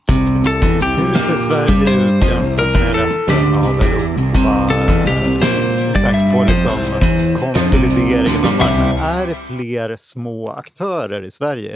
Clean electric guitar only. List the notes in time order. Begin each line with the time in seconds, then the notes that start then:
0.10 C3
0.45 C3
0.63 E3
0.81 C3
0.98 C3
1.15 A#3
1.68 G3
2.22 F3
2.40 C3
2.75 E3
3.11 muted clean electric guitar stroke
3.29 D3
3.66 C3
3.82 E3
4.18 C3
4.35 C3
4.72 C3
4.89 E3
5.09 C3
5.26 C3
5.44 A#3
5.96 G3
6.48 F3
6.67 C3
7.03 E3
7.38 muted clean electric guitar stroke
7.55 F3
7.73 C3
8.26 D3
8.44 G3
8.60 G3 C4 E4 G4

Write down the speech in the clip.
Okay. Hur ser Sverige ut jämfört med resten av Europa eh, med tanke på liksom konsolideringen av marknaden? Är det fler små aktörer i Sverige?